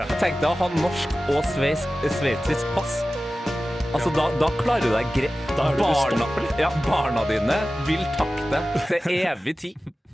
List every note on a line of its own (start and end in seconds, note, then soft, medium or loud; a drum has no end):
0.00 2.42 D#3 medium
0.00 0.12 D#4 medium
0.00 0.12 G#4 medium
0.00 0.12 B4 medium
0.00 0.12 A#5 medium
0.09 0.65 F#1 medium
0.09 0.43 F#3 medium
0.09 0.60 F#3 loud
0.09 2.44 F#3 medium
0.09 5.46 A#3 medium
0.09 0.44 D#4 medium
0.09 2.44 D#4 medium
0.09 0.60 F4 loud
0.09 0.43 F4 medium
0.09 8.16 F4 medium
0.09 0.41 A#4 medium
0.09 0.60 D#5 loud
0.09 kick loud
0.09 ride medium
0.27 ride soft
0.42 0.76 D#4 soft
0.42 0.77 F4 soft
0.42 0.77 A#4 medium
0.42 ride medium
0.76 1.04 F#1 medium
0.76 1.78 F#3 medium
0.76 1.28 F#3 medium
0.76 1.79 D#4 medium
0.76 1.28 F4 medium
0.76 1.78 F4 medium
0.76 1.28 G#4 medium
0.76 1.77 A#4 medium
0.76 snare loud
0.76 ride medium
1.10 1.38 F#1 loud
1.10 1.50 F5 loud
1.10 kick medium
1.10 ride medium
1.30 snare soft
1.44 1.72 F#1 medium
1.44 1.95 F#3 medium
1.44 1.96 F4 medium
1.44 1.96 D#5 medium
1.44 kick medium
1.44 ride medium
1.48 1.82 D#5 loud
1.77 2.06 F#1 loud
1.77 2.11 D#4 medium
1.77 2.12 F4 medium
1.77 2.12 A#4 medium
1.77 2.46 C#5 loud
1.77 ride soft
2.11 2.39 F#1 loud
2.11 2.45 F#3 medium
2.11 2.46 F#3 medium
2.11 2.46 D#4 medium
2.11 2.45 F4 medium
2.11 2.43 A#4 medium
2.11 2.46 D#5 medium
2.11 snare loud
2.11 ride medium
2.45 3.28 A#1 medium
2.45 3.43 A#2 medium
2.45 5.47 D3 medium
2.45 5.47 F3 medium
2.45 2.78 A#3 medium
2.45 2.78 D4 medium
2.45 2.78 F4 medium
2.45 3.29 F4 medium
2.45 2.79 A#4 medium
2.45 5.47 A#4 medium
2.45 3.29 A#4 medium
2.45 2.83 A#4 medium
2.45 2.54 B4 medium
2.45 kick loud
2.45 crash medium
2.53 3.32 D5 medium
2.78 3.12 A#2 medium
2.78 3.13 F3 medium
2.78 3.13 A#3 medium
2.78 3.12 D4 medium
2.78 3.11 F4 medium
2.78 3.10 A#4 medium
2.78 3.14 D5 loud
2.78 ride medium
3.12 3.43 A#3 soft
3.12 3.44 D4 soft
3.12 3.46 F4 soft
3.12 3.46 A#4 medium
3.12 3.78 A#4 medium
3.12 ride medium
3.45 3.75 A#1 medium
3.45 4.47 A#3 medium
3.45 4.47 D4 medium
3.45 4.47 F4 medium
3.45 3.97 F4 medium
3.45 3.98 A#4 medium
3.45 4.45 A#4 medium
3.45 3.98 D5 medium
3.45 snare loud
3.45 ride medium
3.80 4.08 A#1 loud
3.80 5.12 A#4 medium
3.80 kick medium
3.80 ride medium
4.14 4.42 A#1 medium
4.14 4.65 F4 medium
4.14 4.65 A#4 medium
4.14 4.65 D5 medium
4.14 ride medium
4.46 4.75 A#1 medium
4.46 4.79 A#3 soft
4.46 4.80 D4 medium
4.46 4.80 F4 medium
4.46 4.81 A#4 medium
4.46 kick medium
4.46 ride soft
4.67 ride soft
4.80 5.09 A#1 medium
4.80 5.15 A#3 medium
4.80 5.14 D4 medium
4.80 5.32 F4 medium
4.80 5.13 F4 medium
4.80 5.32 A#4 medium
4.80 5.13 A#4 medium
4.80 5.32 D5 medium
4.80 snare loud
4.80 ride medium
5.14 5.43 A#1 medium
5.14 5.48 A#3 medium
5.14 5.48 D4 medium
5.14 5.48 F4 medium
5.14 5.48 A#4 medium
5.14 kick loud
5.14 ride medium
5.48 6.04 C#2 medium
5.48 5.82 C#3 medium
5.48 6.46 C#3 medium
5.48 8.17 C#3 medium
5.48 8.16 F3 medium
5.48 5.83 G#3 medium
5.48 8.16 G#3 medium
5.48 5.83 C#4 medium
5.48 5.99 F4 medium
5.48 5.82 F4 medium
5.48 5.99 G#4 medium
5.48 8.86 G#4 medium
5.48 5.80 G#4 medium
5.48 5.99 C#5 loud
5.48 5.82 C#5 medium
5.48 kick loud
5.48 ride medium
5.68 ride soft
5.81 6.14 C#4 soft
5.81 6.16 F4 medium
5.81 6.16 G#4 medium
5.81 6.53 C#5 medium
5.81 ride medium
6.15 6.44 C#2 medium
6.15 7.50 G#3 medium
6.15 7.17 C#4 medium
6.15 6.67 F4 medium
6.15 7.17 F4 medium
6.15 6.67 G#4 medium
6.15 7.16 G#4 medium
6.15 6.67 A#4 medium
6.15 snare loud
6.15 ride medium
6.50 6.78 C#2 medium
6.50 6.85 F5 loud
6.50 kick medium
6.50 ride medium
6.69 snare soft
6.83 7.11 C#2 medium
6.83 7.34 F4 medium
6.83 7.35 G#4 medium
6.83 7.35 C#5 medium
6.83 7.20 F5 loud
6.83 kick medium
6.83 ride medium
7.17 7.46 C#2 medium
7.17 7.50 C#4 medium
7.17 7.52 F4 medium
7.17 7.51 G#4 medium
7.17 7.88 D#5 loud
7.17 ride soft
7.36 ride soft
7.50 7.79 C#2 loud
7.50 7.85 G#3 medium
7.50 7.85 C#4 medium
7.50 8.02 F4 medium
7.50 7.84 F4 medium
7.50 8.02 G#4 medium
7.50 7.83 G#4 medium
7.50 8.02 C#5 medium
7.50 snare loud
7.50 ride medium
7.84 8.13 C#2 medium
7.84 8.20 C#4 medium
7.84 8.19 F4 medium
7.84 8.18 G#4 medium
7.84 8.22 F5 loud
7.84 ride medium
8.17 8.74 G#1 loud
8.17 8.53 G#2 medium
8.17 8.86 G#2 medium
8.17 8.86 B2 medium
8.17 8.86 D#3 medium
8.17 8.53 D#3 medium
8.17 8.86 G#3 medium
8.17 8.53 G#3 medium
8.17 8.53 B3 medium
8.17 8.86 D#4 medium
8.17 8.70 D#4 medium
8.17 8.53 D#4 medium
8.17 8.70 G#4 medium
8.17 8.51 G#4 loud
8.17 8.70 B4 medium
8.17 8.55 F#5 loud
8.17 kick loud
8.17 ride medium
8.37 ride soft
8.52 8.85 G#3 medium
8.52 8.86 B3 medium
8.52 8.86 D#4 medium
8.52 8.86 G#4 medium
8.52 8.86 F5 loud
8.52 ride medium